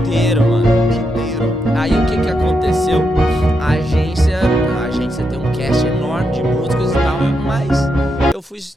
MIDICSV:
0, 0, Header, 1, 12, 480
1, 0, Start_track
1, 0, Tempo, 504202
1, 1815, Time_signature, 5, 2, 24, 8
1, 7919, End_track
2, 0, Start_track
2, 0, Title_t, "Grand piano"
2, 0, Program_c, 0, 0
2, 0, Control_c, 0, 64, 127
2, 0, Note_on_c, 0, 80, 57
2, 103, Note_off_c, 0, 80, 0
2, 1824, Note_on_c, 0, 89, 45
2, 1827, Note_on_c, 0, 77, 35
2, 1836, Control_c, 0, 64, 0
2, 1970, Control_c, 0, 64, 127
2, 3024, Note_on_c, 0, 85, 32
2, 3222, Note_off_c, 0, 89, 0
2, 3223, Note_off_c, 0, 77, 0
2, 4182, Note_off_c, 0, 85, 0
2, 4232, Control_c, 0, 64, 0
2, 4402, Control_c, 0, 64, 127
2, 4458, Note_on_c, 0, 89, 39
2, 5859, Note_off_c, 0, 89, 0
2, 6373, Note_on_c, 0, 87, 32
2, 6632, Control_c, 0, 64, 0
2, 6787, Control_c, 0, 64, 127
2, 7327, Note_on_c, 0, 89, 54
2, 7328, Note_on_c, 0, 77, 32
2, 7776, Note_off_c, 0, 87, 0
2, 7919, Note_off_c, 0, 77, 0
2, 7919, Note_off_c, 0, 89, 0
2, 7919, End_track
3, 0, Start_track
3, 0, Title_t, "Violin section"
3, 0, Program_c, 1, 48
3, 140, Note_on_c, 1, 77, 55
3, 216, Note_off_c, 1, 77, 0
3, 379, Note_on_c, 1, 77, 46
3, 455, Note_off_c, 1, 77, 0
3, 609, Note_on_c, 1, 77, 64
3, 835, Note_off_c, 1, 77, 0
3, 855, Note_on_c, 1, 77, 48
3, 931, Note_off_c, 1, 77, 0
3, 1092, Note_on_c, 1, 73, 58
3, 1168, Note_off_c, 1, 73, 0
3, 1330, Note_on_c, 1, 77, 50
3, 1406, Note_off_c, 1, 77, 0
3, 1580, Note_on_c, 1, 77, 48
3, 1656, Note_off_c, 1, 77, 0
3, 1813, Note_on_c, 1, 78, 51
3, 2037, Note_off_c, 1, 78, 0
3, 2059, Note_on_c, 1, 78, 39
3, 2135, Note_off_c, 1, 78, 0
3, 2292, Note_on_c, 1, 75, 33
3, 2368, Note_off_c, 1, 75, 0
3, 2542, Note_on_c, 1, 78, 41
3, 2618, Note_off_c, 1, 78, 0
3, 2779, Note_on_c, 1, 78, 38
3, 2855, Note_off_c, 1, 78, 0
3, 3013, Note_on_c, 1, 78, 49
3, 3237, Note_off_c, 1, 78, 0
3, 3257, Note_on_c, 1, 78, 38
3, 3334, Note_off_c, 1, 78, 0
3, 3496, Note_on_c, 1, 75, 43
3, 3572, Note_off_c, 1, 75, 0
3, 3733, Note_on_c, 1, 78, 38
3, 3809, Note_off_c, 1, 78, 0
3, 3977, Note_on_c, 1, 78, 37
3, 4053, Note_off_c, 1, 78, 0
3, 7919, End_track
4, 0, Start_track
4, 0, Title_t, "Violin section"
4, 0, Program_c, 2, 48
4, 145, Note_on_c, 2, 73, 49
4, 221, Note_off_c, 2, 73, 0
4, 383, Note_on_c, 2, 73, 49
4, 459, Note_off_c, 2, 73, 0
4, 620, Note_on_c, 2, 73, 61
4, 841, Note_off_c, 2, 73, 0
4, 867, Note_on_c, 2, 73, 47
4, 943, Note_off_c, 2, 73, 0
4, 1099, Note_on_c, 2, 70, 44
4, 1176, Note_off_c, 2, 70, 0
4, 1342, Note_on_c, 2, 73, 51
4, 1418, Note_off_c, 2, 73, 0
4, 1580, Note_on_c, 2, 73, 48
4, 1656, Note_off_c, 2, 73, 0
4, 1824, Note_on_c, 2, 75, 56
4, 2043, Note_off_c, 2, 75, 0
4, 2064, Note_on_c, 2, 75, 37
4, 2140, Note_off_c, 2, 75, 0
4, 2300, Note_on_c, 2, 70, 38
4, 2376, Note_off_c, 2, 70, 0
4, 2537, Note_on_c, 2, 75, 43
4, 2613, Note_off_c, 2, 75, 0
4, 2781, Note_on_c, 2, 75, 44
4, 2857, Note_off_c, 2, 75, 0
4, 3023, Note_on_c, 2, 75, 53
4, 3243, Note_off_c, 2, 75, 0
4, 3261, Note_on_c, 2, 75, 38
4, 3337, Note_off_c, 2, 75, 0
4, 3502, Note_on_c, 2, 70, 43
4, 3578, Note_off_c, 2, 70, 0
4, 3739, Note_on_c, 2, 75, 33
4, 3815, Note_off_c, 2, 75, 0
4, 3977, Note_on_c, 2, 75, 35
4, 4053, Note_off_c, 2, 75, 0
4, 4208, Note_on_c, 2, 75, 67
4, 4209, Note_on_c, 2, 71, 68
4, 4435, Note_off_c, 2, 71, 0
4, 4435, Note_off_c, 2, 75, 0
4, 4450, Note_on_c, 2, 71, 31
4, 4454, Note_on_c, 2, 66, 37
4, 4526, Note_off_c, 2, 71, 0
4, 4530, Note_off_c, 2, 66, 0
4, 4694, Note_on_c, 2, 63, 34
4, 4694, Note_on_c, 2, 66, 30
4, 4770, Note_off_c, 2, 63, 0
4, 4770, Note_off_c, 2, 66, 0
4, 4935, Note_on_c, 2, 66, 33
4, 4937, Note_on_c, 2, 71, 34
4, 5012, Note_off_c, 2, 66, 0
4, 5013, Note_off_c, 2, 71, 0
4, 5179, Note_on_c, 2, 75, 40
4, 5180, Note_on_c, 2, 71, 40
4, 5256, Note_off_c, 2, 75, 0
4, 5257, Note_off_c, 2, 71, 0
4, 5416, Note_on_c, 2, 75, 53
4, 5418, Note_on_c, 2, 71, 50
4, 5639, Note_off_c, 2, 75, 0
4, 5640, Note_off_c, 2, 71, 0
4, 5899, Note_on_c, 2, 63, 43
4, 5899, Note_on_c, 2, 66, 45
4, 5975, Note_off_c, 2, 63, 0
4, 5975, Note_off_c, 2, 66, 0
4, 6134, Note_on_c, 2, 66, 46
4, 6135, Note_on_c, 2, 71, 45
4, 6210, Note_off_c, 2, 66, 0
4, 6211, Note_off_c, 2, 71, 0
4, 6370, Note_on_c, 2, 75, 40
4, 6372, Note_on_c, 2, 71, 42
4, 6447, Note_off_c, 2, 75, 0
4, 6448, Note_off_c, 2, 71, 0
4, 6617, Note_on_c, 2, 77, 61
4, 6618, Note_on_c, 2, 68, 58
4, 6839, Note_off_c, 2, 77, 0
4, 6840, Note_off_c, 2, 68, 0
4, 6855, Note_on_c, 2, 65, 45
4, 6857, Note_on_c, 2, 73, 42
4, 6931, Note_off_c, 2, 65, 0
4, 6933, Note_off_c, 2, 73, 0
4, 7100, Note_on_c, 2, 61, 37
4, 7100, Note_on_c, 2, 68, 43
4, 7176, Note_off_c, 2, 61, 0
4, 7177, Note_off_c, 2, 68, 0
4, 7337, Note_on_c, 2, 65, 46
4, 7340, Note_on_c, 2, 73, 44
4, 7413, Note_off_c, 2, 65, 0
4, 7416, Note_off_c, 2, 73, 0
4, 7579, Note_on_c, 2, 77, 45
4, 7580, Note_on_c, 2, 68, 46
4, 7655, Note_off_c, 2, 77, 0
4, 7656, Note_off_c, 2, 68, 0
4, 7817, Note_on_c, 2, 68, 67
4, 7820, Note_on_c, 2, 77, 65
4, 7919, Note_off_c, 2, 68, 0
4, 7919, Note_off_c, 2, 77, 0
4, 7919, End_track
5, 0, Start_track
5, 0, Title_t, "French horn section"
5, 0, Program_c, 3, 60
5, 0, Note_on_c, 3, 61, 89
5, 127, Note_on_c, 3, 63, 82
5, 137, Note_off_c, 3, 61, 0
5, 367, Note_off_c, 3, 63, 0
5, 370, Note_on_c, 3, 65, 88
5, 853, Note_off_c, 3, 65, 0
5, 860, Note_on_c, 3, 63, 73
5, 1578, Note_off_c, 3, 63, 0
5, 1583, Note_on_c, 3, 61, 70
5, 1817, Note_on_c, 3, 66, 78
5, 1819, Note_off_c, 3, 61, 0
5, 3938, Note_off_c, 3, 66, 0
5, 4218, Note_on_c, 3, 59, 58
5, 4219, Note_on_c, 3, 71, 58
5, 6579, Note_off_c, 3, 59, 0
5, 6579, Note_off_c, 3, 71, 0
5, 6614, Note_on_c, 3, 61, 57
5, 6614, Note_on_c, 3, 68, 58
5, 7919, Note_off_c, 3, 61, 0
5, 7919, Note_off_c, 3, 68, 0
5, 7919, End_track
6, 0, Start_track
6, 0, Title_t, "Viola section"
6, 0, Program_c, 4, 48
6, 144, Note_on_c, 4, 58, 48
6, 220, Note_off_c, 4, 58, 0
6, 382, Note_on_c, 4, 58, 51
6, 458, Note_off_c, 4, 58, 0
6, 616, Note_on_c, 4, 58, 63
6, 839, Note_off_c, 4, 58, 0
6, 858, Note_on_c, 4, 58, 49
6, 934, Note_off_c, 4, 58, 0
6, 1102, Note_on_c, 4, 58, 44
6, 1179, Note_off_c, 4, 58, 0
6, 1337, Note_on_c, 4, 58, 44
6, 1414, Note_off_c, 4, 58, 0
6, 1574, Note_on_c, 4, 58, 49
6, 1650, Note_off_c, 4, 58, 0
6, 1809, Note_on_c, 4, 58, 55
6, 2035, Note_off_c, 4, 58, 0
6, 2053, Note_on_c, 4, 58, 42
6, 2129, Note_off_c, 4, 58, 0
6, 2295, Note_on_c, 4, 58, 37
6, 2371, Note_off_c, 4, 58, 0
6, 2534, Note_on_c, 4, 58, 40
6, 2610, Note_off_c, 4, 58, 0
6, 2767, Note_on_c, 4, 58, 39
6, 2843, Note_off_c, 4, 58, 0
6, 3021, Note_on_c, 4, 58, 46
6, 3239, Note_off_c, 4, 58, 0
6, 3251, Note_on_c, 4, 58, 49
6, 3327, Note_off_c, 4, 58, 0
6, 3499, Note_on_c, 4, 58, 39
6, 3575, Note_off_c, 4, 58, 0
6, 3743, Note_on_c, 4, 58, 40
6, 3819, Note_off_c, 4, 58, 0
6, 3978, Note_on_c, 4, 58, 37
6, 4054, Note_off_c, 4, 58, 0
6, 4210, Note_on_c, 4, 66, 71
6, 4216, Note_on_c, 4, 63, 68
6, 4436, Note_off_c, 4, 66, 0
6, 4439, Note_off_c, 4, 63, 0
6, 4459, Note_on_c, 4, 63, 35
6, 4459, Note_on_c, 4, 66, 38
6, 4535, Note_off_c, 4, 63, 0
6, 4536, Note_off_c, 4, 66, 0
6, 4697, Note_on_c, 4, 63, 33
6, 4697, Note_on_c, 4, 66, 32
6, 4773, Note_off_c, 4, 63, 0
6, 4774, Note_off_c, 4, 66, 0
6, 4939, Note_on_c, 4, 63, 37
6, 4940, Note_on_c, 4, 66, 38
6, 5016, Note_off_c, 4, 63, 0
6, 5016, Note_off_c, 4, 66, 0
6, 5177, Note_on_c, 4, 66, 36
6, 5179, Note_on_c, 4, 63, 37
6, 5253, Note_off_c, 4, 66, 0
6, 5255, Note_off_c, 4, 63, 0
6, 5421, Note_on_c, 4, 63, 44
6, 5421, Note_on_c, 4, 66, 47
6, 5642, Note_off_c, 4, 63, 0
6, 5642, Note_off_c, 4, 66, 0
6, 5891, Note_on_c, 4, 66, 40
6, 5892, Note_on_c, 4, 63, 41
6, 5967, Note_off_c, 4, 66, 0
6, 5968, Note_off_c, 4, 63, 0
6, 6132, Note_on_c, 4, 63, 40
6, 6132, Note_on_c, 4, 66, 39
6, 6208, Note_off_c, 4, 63, 0
6, 6208, Note_off_c, 4, 66, 0
6, 6363, Note_on_c, 4, 63, 42
6, 6366, Note_on_c, 4, 66, 48
6, 6440, Note_off_c, 4, 63, 0
6, 6442, Note_off_c, 4, 66, 0
6, 6601, Note_on_c, 4, 65, 56
6, 6602, Note_on_c, 4, 61, 63
6, 6827, Note_off_c, 4, 61, 0
6, 6831, Note_off_c, 4, 65, 0
6, 6838, Note_on_c, 4, 61, 42
6, 6841, Note_on_c, 4, 65, 38
6, 6914, Note_off_c, 4, 61, 0
6, 6917, Note_off_c, 4, 65, 0
6, 7082, Note_on_c, 4, 61, 39
6, 7083, Note_on_c, 4, 65, 37
6, 7159, Note_off_c, 4, 61, 0
6, 7159, Note_off_c, 4, 65, 0
6, 7321, Note_on_c, 4, 61, 41
6, 7321, Note_on_c, 4, 65, 43
6, 7397, Note_off_c, 4, 61, 0
6, 7398, Note_off_c, 4, 65, 0
6, 7560, Note_on_c, 4, 61, 44
6, 7562, Note_on_c, 4, 65, 46
6, 7636, Note_off_c, 4, 61, 0
6, 7638, Note_off_c, 4, 65, 0
6, 7805, Note_on_c, 4, 65, 73
6, 7806, Note_on_c, 4, 61, 70
6, 7919, Note_off_c, 4, 61, 0
6, 7919, Note_off_c, 4, 65, 0
6, 7919, End_track
7, 0, Start_track
7, 0, Title_t, "Synth arpeggio sound"
7, 0, Program_c, 5, 84
7, 132, Note_on_c, 5, 61, 57
7, 277, Note_off_c, 5, 61, 0
7, 373, Note_on_c, 5, 61, 58
7, 518, Note_off_c, 5, 61, 0
7, 610, Note_on_c, 5, 58, 83
7, 756, Note_off_c, 5, 58, 0
7, 851, Note_on_c, 5, 70, 52
7, 996, Note_off_c, 5, 70, 0
7, 1095, Note_on_c, 5, 65, 55
7, 1239, Note_off_c, 5, 65, 0
7, 1335, Note_on_c, 5, 70, 57
7, 1479, Note_off_c, 5, 70, 0
7, 1577, Note_on_c, 5, 61, 55
7, 1721, Note_off_c, 5, 61, 0
7, 1819, Note_on_c, 5, 51, 78
7, 1962, Note_off_c, 5, 51, 0
7, 2056, Note_on_c, 5, 54, 56
7, 2200, Note_off_c, 5, 54, 0
7, 2293, Note_on_c, 5, 63, 54
7, 2438, Note_off_c, 5, 63, 0
7, 2533, Note_on_c, 5, 54, 57
7, 2678, Note_off_c, 5, 54, 0
7, 2771, Note_on_c, 5, 54, 49
7, 2916, Note_off_c, 5, 54, 0
7, 3010, Note_on_c, 5, 51, 76
7, 3156, Note_off_c, 5, 51, 0
7, 3251, Note_on_c, 5, 63, 53
7, 3396, Note_off_c, 5, 63, 0
7, 3490, Note_on_c, 5, 58, 52
7, 3635, Note_off_c, 5, 58, 0
7, 3731, Note_on_c, 5, 63, 54
7, 3876, Note_off_c, 5, 63, 0
7, 3969, Note_on_c, 5, 54, 50
7, 4115, Note_off_c, 5, 54, 0
7, 4210, Note_on_c, 5, 59, 65
7, 4356, Note_off_c, 5, 59, 0
7, 4450, Note_on_c, 5, 66, 50
7, 4596, Note_off_c, 5, 66, 0
7, 4694, Note_on_c, 5, 66, 53
7, 4838, Note_off_c, 5, 66, 0
7, 4932, Note_on_c, 5, 63, 51
7, 5077, Note_off_c, 5, 63, 0
7, 5170, Note_on_c, 5, 63, 42
7, 5315, Note_off_c, 5, 63, 0
7, 5413, Note_on_c, 5, 59, 73
7, 5558, Note_off_c, 5, 59, 0
7, 5892, Note_on_c, 5, 71, 47
7, 6037, Note_off_c, 5, 71, 0
7, 6132, Note_on_c, 5, 63, 56
7, 6277, Note_off_c, 5, 63, 0
7, 6372, Note_on_c, 5, 71, 54
7, 6517, Note_off_c, 5, 71, 0
7, 6610, Note_on_c, 5, 49, 71
7, 6756, Note_off_c, 5, 49, 0
7, 6846, Note_on_c, 5, 56, 54
7, 6993, Note_off_c, 5, 56, 0
7, 7087, Note_on_c, 5, 56, 58
7, 7234, Note_off_c, 5, 56, 0
7, 7331, Note_on_c, 5, 53, 52
7, 7476, Note_off_c, 5, 53, 0
7, 7567, Note_on_c, 5, 53, 50
7, 7713, Note_off_c, 5, 53, 0
7, 7805, Note_on_c, 5, 49, 79
7, 7919, Note_off_c, 5, 49, 0
7, 7919, End_track
8, 0, Start_track
8, 0, Title_t, "Trombone section"
8, 0, Program_c, 6, 61
8, 4216, Note_on_c, 6, 54, 68
8, 4218, Note_on_c, 6, 51, 66
8, 6578, Note_off_c, 6, 54, 0
8, 6579, Note_off_c, 6, 51, 0
8, 6609, Note_on_c, 6, 53, 64
8, 6611, Note_on_c, 6, 49, 66
8, 7919, Note_off_c, 6, 49, 0
8, 7919, Note_off_c, 6, 53, 0
8, 7919, End_track
9, 0, Start_track
9, 0, Title_t, "Cello section"
9, 0, Program_c, 7, 48
9, 142, Note_on_c, 7, 46, 52
9, 218, Note_off_c, 7, 46, 0
9, 378, Note_on_c, 7, 46, 56
9, 454, Note_off_c, 7, 46, 0
9, 621, Note_on_c, 7, 46, 63
9, 697, Note_off_c, 7, 46, 0
9, 858, Note_on_c, 7, 46, 47
9, 934, Note_off_c, 7, 46, 0
9, 1097, Note_on_c, 7, 46, 46
9, 1174, Note_off_c, 7, 46, 0
9, 1340, Note_on_c, 7, 46, 46
9, 1416, Note_off_c, 7, 46, 0
9, 1582, Note_on_c, 7, 46, 45
9, 1658, Note_off_c, 7, 46, 0
9, 1824, Note_on_c, 7, 51, 59
9, 1900, Note_off_c, 7, 51, 0
9, 2068, Note_on_c, 7, 51, 42
9, 2144, Note_off_c, 7, 51, 0
9, 2306, Note_on_c, 7, 51, 42
9, 2382, Note_off_c, 7, 51, 0
9, 2543, Note_on_c, 7, 51, 35
9, 2619, Note_off_c, 7, 51, 0
9, 2782, Note_on_c, 7, 51, 44
9, 2858, Note_off_c, 7, 51, 0
9, 3022, Note_on_c, 7, 51, 52
9, 3098, Note_off_c, 7, 51, 0
9, 3257, Note_on_c, 7, 51, 37
9, 3333, Note_off_c, 7, 51, 0
9, 3500, Note_on_c, 7, 51, 41
9, 3576, Note_off_c, 7, 51, 0
9, 3738, Note_on_c, 7, 51, 35
9, 3814, Note_off_c, 7, 51, 0
9, 3978, Note_on_c, 7, 51, 36
9, 4054, Note_off_c, 7, 51, 0
9, 4216, Note_on_c, 7, 47, 66
9, 4439, Note_off_c, 7, 47, 0
9, 4457, Note_on_c, 7, 47, 35
9, 4533, Note_off_c, 7, 47, 0
9, 4694, Note_on_c, 7, 47, 37
9, 4771, Note_off_c, 7, 47, 0
9, 4935, Note_on_c, 7, 47, 34
9, 5011, Note_off_c, 7, 47, 0
9, 5173, Note_on_c, 7, 47, 42
9, 5249, Note_off_c, 7, 47, 0
9, 5410, Note_on_c, 7, 47, 52
9, 5486, Note_off_c, 7, 47, 0
9, 5896, Note_on_c, 7, 47, 34
9, 5972, Note_off_c, 7, 47, 0
9, 6135, Note_on_c, 7, 47, 38
9, 6212, Note_off_c, 7, 47, 0
9, 6375, Note_on_c, 7, 47, 44
9, 6451, Note_off_c, 7, 47, 0
9, 6614, Note_on_c, 7, 49, 53
9, 6690, Note_off_c, 7, 49, 0
9, 6853, Note_on_c, 7, 49, 42
9, 6929, Note_off_c, 7, 49, 0
9, 7096, Note_on_c, 7, 49, 41
9, 7172, Note_off_c, 7, 49, 0
9, 7332, Note_on_c, 7, 49, 46
9, 7408, Note_off_c, 7, 49, 0
9, 7572, Note_on_c, 7, 49, 50
9, 7649, Note_off_c, 7, 49, 0
9, 7813, Note_on_c, 7, 49, 56
9, 7889, Note_off_c, 7, 49, 0
9, 7919, End_track
10, 0, Start_track
10, 0, Title_t, "Analog synth bass"
10, 0, Program_c, 8, 38
10, 137, Note_on_c, 8, 46, 48
10, 281, Note_off_c, 8, 46, 0
10, 378, Note_on_c, 8, 46, 64
10, 521, Note_off_c, 8, 46, 0
10, 618, Note_on_c, 8, 46, 83
10, 761, Note_off_c, 8, 46, 0
10, 856, Note_on_c, 8, 46, 55
10, 1000, Note_off_c, 8, 46, 0
10, 1101, Note_on_c, 8, 58, 46
10, 1243, Note_off_c, 8, 58, 0
10, 1336, Note_on_c, 8, 46, 55
10, 1480, Note_off_c, 8, 46, 0
10, 1573, Note_on_c, 8, 46, 53
10, 1718, Note_off_c, 8, 46, 0
10, 1810, Note_on_c, 8, 39, 78
10, 1956, Note_off_c, 8, 39, 0
10, 2055, Note_on_c, 8, 39, 53
10, 2199, Note_off_c, 8, 39, 0
10, 2297, Note_on_c, 8, 39, 53
10, 2440, Note_off_c, 8, 39, 0
10, 2539, Note_on_c, 8, 39, 51
10, 2682, Note_off_c, 8, 39, 0
10, 2779, Note_on_c, 8, 39, 57
10, 2922, Note_off_c, 8, 39, 0
10, 3020, Note_on_c, 8, 39, 82
10, 3163, Note_off_c, 8, 39, 0
10, 3258, Note_on_c, 8, 39, 51
10, 3401, Note_off_c, 8, 39, 0
10, 3500, Note_on_c, 8, 51, 50
10, 3643, Note_off_c, 8, 51, 0
10, 3743, Note_on_c, 8, 39, 54
10, 3885, Note_off_c, 8, 39, 0
10, 3982, Note_on_c, 8, 39, 52
10, 4124, Note_off_c, 8, 39, 0
10, 4214, Note_on_c, 8, 47, 98
10, 4359, Note_off_c, 8, 47, 0
10, 4459, Note_on_c, 8, 59, 47
10, 4602, Note_off_c, 8, 59, 0
10, 4696, Note_on_c, 8, 59, 46
10, 4840, Note_off_c, 8, 59, 0
10, 4939, Note_on_c, 8, 47, 46
10, 5082, Note_off_c, 8, 47, 0
10, 5178, Note_on_c, 8, 47, 53
10, 5321, Note_off_c, 8, 47, 0
10, 5418, Note_on_c, 8, 47, 73
10, 5561, Note_off_c, 8, 47, 0
10, 5654, Note_on_c, 8, 47, 44
10, 5799, Note_off_c, 8, 47, 0
10, 5894, Note_on_c, 8, 47, 46
10, 6038, Note_off_c, 8, 47, 0
10, 6136, Note_on_c, 8, 47, 53
10, 6280, Note_off_c, 8, 47, 0
10, 6376, Note_on_c, 8, 47, 54
10, 6520, Note_off_c, 8, 47, 0
10, 6612, Note_on_c, 8, 37, 77
10, 6757, Note_off_c, 8, 37, 0
10, 6855, Note_on_c, 8, 49, 49
10, 6999, Note_off_c, 8, 49, 0
10, 7093, Note_on_c, 8, 49, 52
10, 7238, Note_off_c, 8, 49, 0
10, 7332, Note_on_c, 8, 37, 48
10, 7477, Note_off_c, 8, 37, 0
10, 7565, Note_on_c, 8, 37, 56
10, 7712, Note_off_c, 8, 37, 0
10, 7806, Note_on_c, 8, 37, 78
10, 7919, Note_off_c, 8, 37, 0
10, 7919, End_track
11, 0, Start_track
11, 0, Title_t, "Double bass section"
11, 0, Program_c, 10, 48
11, 136, Note_on_c, 10, 34, 48
11, 212, Note_off_c, 10, 34, 0
11, 378, Note_on_c, 10, 34, 48
11, 454, Note_off_c, 10, 34, 0
11, 613, Note_on_c, 10, 34, 66
11, 689, Note_off_c, 10, 34, 0
11, 857, Note_on_c, 10, 34, 51
11, 933, Note_off_c, 10, 34, 0
11, 1099, Note_on_c, 10, 34, 47
11, 1176, Note_off_c, 10, 34, 0
11, 1339, Note_on_c, 10, 34, 42
11, 1415, Note_off_c, 10, 34, 0
11, 1572, Note_on_c, 10, 34, 40
11, 1649, Note_off_c, 10, 34, 0
11, 1814, Note_on_c, 10, 39, 55
11, 1890, Note_off_c, 10, 39, 0
11, 2054, Note_on_c, 10, 39, 41
11, 2130, Note_off_c, 10, 39, 0
11, 2296, Note_on_c, 10, 39, 43
11, 2372, Note_off_c, 10, 39, 0
11, 2536, Note_on_c, 10, 39, 39
11, 2612, Note_off_c, 10, 39, 0
11, 2772, Note_on_c, 10, 39, 40
11, 2849, Note_off_c, 10, 39, 0
11, 3016, Note_on_c, 10, 39, 52
11, 3093, Note_off_c, 10, 39, 0
11, 3256, Note_on_c, 10, 39, 38
11, 3332, Note_off_c, 10, 39, 0
11, 3497, Note_on_c, 10, 39, 40
11, 3573, Note_off_c, 10, 39, 0
11, 3736, Note_on_c, 10, 39, 39
11, 3812, Note_off_c, 10, 39, 0
11, 3976, Note_on_c, 10, 39, 35
11, 4052, Note_off_c, 10, 39, 0
11, 4214, Note_on_c, 10, 35, 73
11, 4438, Note_off_c, 10, 35, 0
11, 4458, Note_on_c, 10, 35, 36
11, 4534, Note_off_c, 10, 35, 0
11, 4696, Note_on_c, 10, 35, 36
11, 4772, Note_off_c, 10, 35, 0
11, 4939, Note_on_c, 10, 35, 32
11, 5015, Note_off_c, 10, 35, 0
11, 5176, Note_on_c, 10, 35, 40
11, 5252, Note_off_c, 10, 35, 0
11, 5413, Note_on_c, 10, 35, 45
11, 5489, Note_off_c, 10, 35, 0
11, 5896, Note_on_c, 10, 35, 42
11, 5972, Note_off_c, 10, 35, 0
11, 6140, Note_on_c, 10, 35, 40
11, 6216, Note_off_c, 10, 35, 0
11, 6379, Note_on_c, 10, 35, 32
11, 6455, Note_off_c, 10, 35, 0
11, 6616, Note_on_c, 10, 37, 55
11, 6692, Note_off_c, 10, 37, 0
11, 6853, Note_on_c, 10, 37, 45
11, 6929, Note_off_c, 10, 37, 0
11, 7097, Note_on_c, 10, 37, 45
11, 7173, Note_off_c, 10, 37, 0
11, 7336, Note_on_c, 10, 37, 42
11, 7412, Note_off_c, 10, 37, 0
11, 7581, Note_on_c, 10, 37, 44
11, 7657, Note_off_c, 10, 37, 0
11, 7813, Note_on_c, 10, 37, 60
11, 7889, Note_off_c, 10, 37, 0
11, 7919, End_track
12, 0, Start_track
12, 0, Title_t, "Taiko and cinematic ensemble drums"
12, 621, Note_on_c, 9, 41, 69
12, 716, Note_off_c, 9, 41, 0
12, 1819, Note_on_c, 9, 41, 87
12, 1914, Note_off_c, 9, 41, 0
12, 3019, Note_on_c, 9, 41, 61
12, 3115, Note_off_c, 9, 41, 0
12, 3497, Note_on_c, 9, 47, 78
12, 3592, Note_off_c, 9, 47, 0
12, 3736, Note_on_c, 9, 45, 78
12, 3831, Note_off_c, 9, 45, 0
12, 3978, Note_on_c, 9, 43, 82
12, 4073, Note_off_c, 9, 43, 0
12, 4218, Note_on_c, 9, 41, 42
12, 4313, Note_off_c, 9, 41, 0
12, 7919, End_track
0, 0, End_of_file